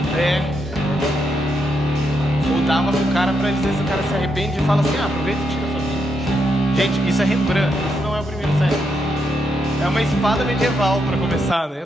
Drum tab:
HH |o-o-o-o-o-o-o-o-|o-o-o-o-o-o-o-o-|o-o-o-o-o-o-o---|
SD |----o-------o---|----o-------o---|----o----o--o---|
T1 |----------------|----------------|--------------o-|
FT |----------------|----------------|---------------o|
BD |o--o------o----o|o--o------o----o|o--o------oo----|